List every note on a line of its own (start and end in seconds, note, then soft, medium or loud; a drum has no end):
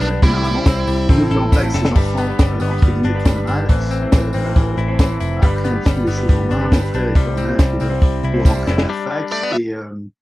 0.00 0.18 B1 medium
0.00 0.21 G3 medium
0.00 0.22 G3 medium
0.00 0.27 B3 medium
0.00 0.22 D4 medium
0.00 0.22 G4 medium
0.00 0.22 B4 medium
0.00 hi-hat pedal medium
0.00 open hi-hat medium
0.00 tambourine medium
0.22 0.58 C2 medium
0.22 0.55 C3 medium
0.22 0.55 E3 medium
0.22 0.55 G3 medium
0.22 0.44 G3 medium
0.22 0.55 C4 medium
0.22 0.55 E4 medium
0.22 1.14 E4 medium
0.22 0.54 C5 medium
0.22 kick loud
0.22 hi-hat pedal medium
0.22 open hi-hat medium
0.22 tambourine soft
0.44 0.86 G3 medium
0.44 hi-hat pedal medium
0.44 open hi-hat medium
0.44 tambourine soft
0.55 0.77 G3 soft
0.55 0.77 C4 soft
0.55 0.76 E4 medium
0.55 0.75 C5 medium
0.66 0.84 C2 loud
0.66 1.08 C4 medium
0.66 kick loud
0.66 snare loud
0.66 hi-hat pedal medium
0.66 open hi-hat medium
0.66 tambourine medium
0.76 1.09 G3 medium
0.76 1.09 C4 medium
0.76 1.09 E4 medium
0.76 1.09 C5 medium
0.87 1.05 C2 medium
0.87 1.13 G3 medium
0.87 hi-hat pedal medium
0.87 open hi-hat medium
0.87 tambourine medium
1.09 1.27 A1 medium
1.09 1.20 A2 medium
1.09 1.20 E3 loud
1.09 1.20 A3 medium
1.09 2.00 C4 medium
1.09 1.20 C4 medium
1.09 1.19 E4 loud
1.09 1.18 A4 medium
1.09 kick loud
1.09 hi-hat pedal medium
1.09 open hi-hat medium
1.20 1.63 A3 medium
1.20 1.63 C4 medium
1.20 1.62 E4 medium
1.20 1.62 A4 medium
1.30 1.49 A1 loud
1.30 1.73 A4 medium
1.30 hi-hat pedal medium
1.30 open hi-hat medium
1.52 1.70 A1 loud
1.52 2.00 E4 medium
1.52 kick loud
1.52 snare medium
1.52 tambourine medium
1.63 1.96 A2 medium
1.63 1.96 E3 medium
1.63 1.95 A3 medium
1.63 1.96 C4 medium
1.63 1.96 E4 medium
1.63 1.96 A4 medium
1.74 1.92 F1 loud
1.74 2.00 A4 medium
1.74 snare medium
1.74 tambourine medium
1.85 snare loud
1.95 2.31 G1 medium
1.95 2.28 G3 medium
1.95 2.38 G3 medium
1.95 2.29 D4 medium
1.95 2.27 G4 medium
1.95 2.26 B4 medium
1.95 kick loud
1.95 crash loud
1.95 tambourine soft
2.17 2.60 B3 medium
2.17 hi-hat pedal medium
2.17 open hi-hat medium
2.17 tambourine soft
2.28 2.72 D4 soft
2.28 2.70 G4 medium
2.28 2.70 B4 medium
2.39 2.57 G1 loud
2.39 2.82 G3 medium
2.39 kick loud
2.39 snare loud
2.39 hi-hat pedal medium
2.39 open hi-hat medium
2.39 tambourine loud
2.60 2.79 G1 medium
2.60 3.74 B3 medium
2.60 hi-hat pedal medium
2.60 open hi-hat medium
2.60 tambourine medium
2.71 3.16 D4 medium
2.71 3.15 G4 medium
2.71 3.13 B4 medium
2.82 3.00 G1 medium
2.82 3.25 G3 medium
2.82 kick loud
2.82 hi-hat pedal medium
2.82 open hi-hat medium
2.82 tambourine soft
3.03 3.22 G1 medium
3.03 3.47 D4 medium
3.03 hi-hat pedal medium
3.03 open hi-hat medium
3.15 3.37 D4 medium
3.15 3.36 G4 medium
3.15 3.35 B4 medium
3.25 3.44 G1 loud
3.25 3.69 G3 medium
3.25 kick loud
3.25 snare loud
3.25 hi-hat pedal medium
3.25 open hi-hat medium
3.25 tambourine loud
3.36 3.69 D4 soft
3.36 3.69 G4 medium
3.36 3.69 B4 medium
3.47 3.66 G1 medium
3.47 3.74 D4 medium
3.47 hi-hat pedal medium
3.47 open hi-hat medium
3.47 tambourine medium
3.69 4.05 A1 loud
3.69 4.01 A2 medium
3.69 4.02 E3 medium
3.69 4.12 E3 medium
3.69 4.02 A3 medium
3.69 4.02 C4 medium
3.69 4.01 E4 medium
3.69 4.00 C5 medium
3.69 kick loud
3.69 hi-hat pedal medium
3.69 open hi-hat medium
3.69 tambourine soft
3.91 4.33 C4 medium
3.91 hi-hat pedal medium
3.91 open hi-hat medium
3.91 tambourine soft
4.01 4.45 A3 soft
4.01 4.45 C4 medium
4.01 4.44 E4 medium
4.01 4.43 C5 medium
4.12 4.30 A1 loud
4.12 4.55 E3 medium
4.12 kick loud
4.12 snare loud
4.12 hi-hat pedal medium
4.12 open hi-hat medium
4.12 tambourine loud
4.33 4.52 A1 loud
4.33 5.47 C4 medium
4.33 hi-hat pedal medium
4.33 open hi-hat medium
4.33 tambourine medium
4.44 4.89 A3 medium
4.44 4.88 C4 medium
4.44 4.88 E4 medium
4.44 4.87 C5 medium
4.56 4.74 A1 loud
4.56 4.99 E3 medium
4.56 kick loud
4.56 hi-hat pedal medium
4.56 open hi-hat medium
4.56 tambourine soft
4.77 4.95 A1 medium
4.77 5.19 E4 medium
4.77 hi-hat pedal medium
4.77 open hi-hat medium
4.88 5.10 A3 soft
4.88 5.09 C4 medium
4.88 5.09 E4 medium
4.88 5.08 C5 medium
4.99 5.17 A1 medium
4.99 5.42 E3 medium
4.99 kick loud
4.99 snare loud
4.99 hi-hat pedal medium
4.99 open hi-hat medium
4.99 tambourine loud
5.09 5.42 A3 soft
5.09 5.42 C4 medium
5.09 5.42 E4 medium
5.09 5.42 C5 medium
5.20 5.39 F1 medium
5.20 5.47 E4 medium
5.20 hi-hat pedal medium
5.20 open hi-hat medium
5.20 tambourine medium
5.42 5.78 G1 loud
5.42 5.75 G3 medium
5.42 5.86 G3 loud
5.42 5.75 D4 medium
5.42 5.74 G4 medium
5.42 5.73 B4 loud
5.42 kick loud
5.42 hi-hat pedal medium
5.42 open hi-hat medium
5.42 tambourine soft
5.64 6.06 B3 medium
5.64 hi-hat pedal medium
5.64 open hi-hat medium
5.64 tambourine medium
5.74 6.18 D4 medium
5.74 6.18 G4 medium
5.74 6.16 B4 medium
5.86 6.04 G1 loud
5.86 6.29 G3 medium
5.86 kick loud
5.86 snare loud
5.86 hi-hat pedal medium
5.86 open hi-hat medium
5.86 tambourine medium
6.07 6.25 G1 medium
6.07 7.20 B3 medium
6.07 hi-hat pedal medium
6.07 open hi-hat medium
6.07 tambourine soft
6.18 6.62 D4 soft
6.18 6.61 G4 medium
6.18 6.60 B4 medium
6.29 6.47 G1 loud
6.29 6.73 G3 medium
6.29 kick loud
6.29 hi-hat pedal medium
6.29 open hi-hat medium
6.29 tambourine soft
6.50 6.69 G1 medium
6.50 6.94 D4 medium
6.50 hi-hat pedal medium
6.50 open hi-hat medium
6.50 tambourine soft
6.61 6.83 D4 medium
6.61 6.83 G4 medium
6.61 6.81 B4 medium
6.72 6.90 G1 loud
6.72 7.16 G3 medium
6.72 kick loud
6.72 snare loud
6.72 hi-hat pedal medium
6.72 open hi-hat medium
6.72 tambourine medium
6.82 7.15 D4 medium
6.82 7.16 G4 medium
6.82 7.15 B4 medium
6.93 7.12 B1 medium
6.93 7.20 D4 medium
6.93 hi-hat pedal medium
6.93 open hi-hat medium
6.93 tambourine soft
7.14 7.51 C2 loud
7.14 7.47 C3 medium
7.14 7.48 E3 medium
7.14 7.48 G3 medium
7.14 7.59 G3 medium
7.14 7.47 C4 medium
7.14 7.46 E4 medium
7.14 7.45 C5 medium
7.14 kick loud
7.14 hi-hat pedal medium
7.14 open hi-hat medium
7.14 tambourine soft
7.37 7.80 C4 medium
7.37 hi-hat pedal medium
7.37 open hi-hat medium
7.37 tambourine soft
7.47 7.91 G3 medium
7.47 7.90 C4 medium
7.47 7.89 E4 medium
7.47 7.89 C5 medium
7.59 7.77 C2 loud
7.59 8.02 G3 medium
7.59 kick loud
7.59 snare loud
7.59 hi-hat pedal medium
7.59 open hi-hat medium
7.59 tambourine loud
7.80 7.98 C2 medium
7.80 8.93 C4 medium
7.80 hi-hat pedal medium
7.80 open hi-hat medium
7.80 tambourine medium
7.90 8.35 G3 soft
7.90 8.34 C4 soft
7.90 8.33 E4 medium
7.90 8.32 C5 medium
8.01 8.20 C2 medium
8.01 8.45 G3 medium
8.01 kick loud
8.01 hi-hat pedal medium
8.01 open hi-hat medium
8.23 8.41 C2 medium
8.23 8.66 E4 medium
8.23 hi-hat pedal medium
8.23 open hi-hat medium
8.34 8.56 G3 medium
8.34 8.55 C4 soft
8.34 8.54 E4 medium
8.34 8.54 C5 medium
8.45 8.63 C2 medium
8.45 8.88 G3 medium
8.45 kick loud
8.45 snare medium
8.45 tambourine medium
8.55 8.89 G3 medium
8.55 8.89 C4 soft
8.55 8.88 E4 soft
8.55 8.88 C5 medium
8.67 8.85 F1 medium
8.67 8.89 E4 medium
8.67 snare medium
8.67 tambourine medium
8.78 snare loud
8.89 9.10 G3 medium
8.89 9.58 D4 medium
9.11 9.53 G3 medium
9.32 9.43 A3 medium
9.32 9.52 D5 loud
9.43 9.58 B3 medium
9.53 9.58 G3 medium
9.53 9.58 E5 medium